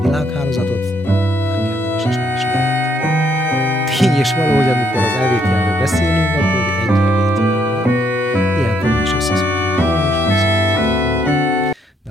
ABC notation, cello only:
X:1
M:4/4
L:1/8
Q:1/4=62
K:Em
V:1 name="Cello" clef=bass
E,, F,, G,, A,, B,, C, ^D, C, | B,, A,, G,, F,, E,, F,, G,, A,, | [K:Bphr] B,, F,, D,, F,, E,, G,, D,, D, |]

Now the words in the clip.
világhálózatot nem érdemes, és nem is lehet. Tény és valahogy, amikor az EVTN-ről beszélünk, akkor ugye egy EVTN van. Ilyenkor mi is össze szoktunk ülni, és meg szoktuk vitatni, hogy de